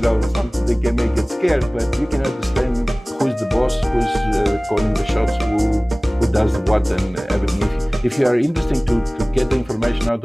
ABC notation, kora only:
X:1
M:4/4
L:1/16
Q:"Swing 16ths" 1/4=95
K:Eb
V:1 name="Kora"
z [Ec] [Fd] z2 [DB] z [DB] z [Ec] [Fd] z2 [DB] [Ec] z | [EB] z [Ge] z [Ec]2 z4 [DB] z [Ec] z [DB] z | z [Ec] [Fd] z2 [DB] z [DB] z [Ec] [Fd] z2 [DB] [Ec] z | [EB] z [Ge] z [Ec]2 z4 [DB] z [Ec] z [DB] z |]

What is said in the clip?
know some they get, may get scared. But you can understand who's the boss, who's uh, calling the shots, who who does what and everything. If you, if you are interested to to get the information out